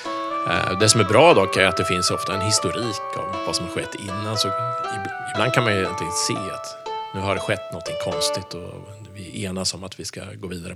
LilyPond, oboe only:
\new Staff \with { instrumentName = "Oboe" } { \time 4/4 \key e \dorian \tempo 4 = 119 cis''8 d''4 e''8 cis''8 cis''8 e''4 | d''8 e''8 d''8 cis''2 r8 | d''8 e''4 g''8 fis''8 e''4 d''8~ | d''4. r2 r8 |
r1 | }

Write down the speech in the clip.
Eh, det som är bra dock är att det finns ofta en historik av vad som har skett innan. Så ibland kan man ju se att nu har det skett något konstigt och vi enas om att vi ska gå vidare